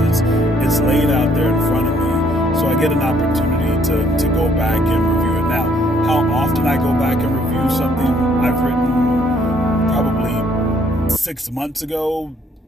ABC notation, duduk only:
X:1
M:4/4
L:1/16
Q:1/4=65
K:C
V:1 name="Duduk"
z2 D4 E2 E4 D3 z | z4 E4 E4 B,3 z | C2 B,6 A,4 A,3 z |]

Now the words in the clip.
It's it's laid out there in front of me. So I get an opportunity to to go back and review it now. How often I go back and review something I've written probably six months ago,